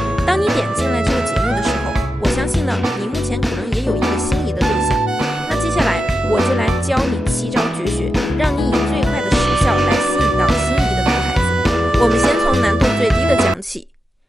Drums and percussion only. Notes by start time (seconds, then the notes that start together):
0.18 kick, closed hi-hat
0.48 snare, closed hi-hat
0.78 closed hi-hat
1.07 kick, snare, closed hi-hat
1.36 kick, closed hi-hat
1.66 snare, closed hi-hat
1.96 kick, closed hi-hat
2.25 kick, snare, closed hi-hat
2.54 kick, closed hi-hat
2.69 snare
2.84 snare, closed hi-hat
3.14 closed hi-hat
3.43 kick, snare, closed hi-hat
3.72 kick, closed hi-hat
4.02 snare, closed hi-hat
4.32 kick, closed hi-hat
4.61 kick, snare, closed hi-hat
4.91 kick, closed hi-hat
5.21 snare, closed hi-hat
5.51 closed hi-hat
5.79 kick, snare, closed hi-hat
6.09 kick, closed hi-hat
6.39 snare, closed hi-hat
6.68 kick, closed hi-hat
6.97 kick, snare, closed hi-hat
7.27 kick, closed hi-hat
7.56 snare, closed hi-hat
7.86 closed hi-hat
8.14 kick, snare, closed hi-hat
8.44 kick, closed hi-hat
8.74 snare, closed hi-hat
9.03 kick, closed hi-hat
9.32 kick, snare, crash
9.61 kick, closed hi-hat
9.77 snare
9.91 snare, closed hi-hat
10.21 closed hi-hat
10.49 kick, snare, closed hi-hat
10.78 kick, closed hi-hat
11.08 snare, closed hi-hat
11.36 kick, closed hi-hat
11.65 kick, snare, closed hi-hat
11.94 kick, closed hi-hat
12.09 snare
12.24 snare, closed hi-hat
12.53 closed hi-hat
12.81 kick, snare, closed hi-hat
13.10 kick, closed hi-hat
13.39 snare, closed hi-hat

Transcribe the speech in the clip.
当你点进来这个节目的时候，我相信呢，你目前可能也有一个心仪的对象。那接下来我就来教你七招绝学，让你以最快的时效来吸引到心仪的男孩子。我们先从难度最低的讲起。